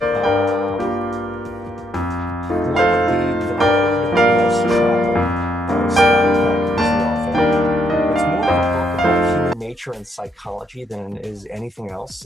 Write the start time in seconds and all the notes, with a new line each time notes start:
Already playing: D3 A#3 D4 A4 A#4 C5 D5 F5
0.23 G2 A#4 D5 G5
0.79 A#3 F4 G4
1.94 F2
2.50 A3 D#4 F4
2.76 A4 C5 F5
3.07 A3 D#4 F4
3.58 G2 A#4 D5 G5
4.12 F3 G3 A#3 D5
4.17 A#4 F5
4.64 F3 G3 A#3
4.70 F4 A#4 D5
5.15 F2
5.69 D3 G3 A#3
5.96 A#4 D5 G5
6.24 D3 G3 A#3
6.78 D#2 D5 A5
7.34 D#3 G3 D4 G5
7.38 A#4 D5
7.90 D#3 G3 D4 D#5
8.16 F5
8.43 G5
8.48 F2 C5 D#5
8.98 F5
9.04 F3 A3 D#4 A4 C5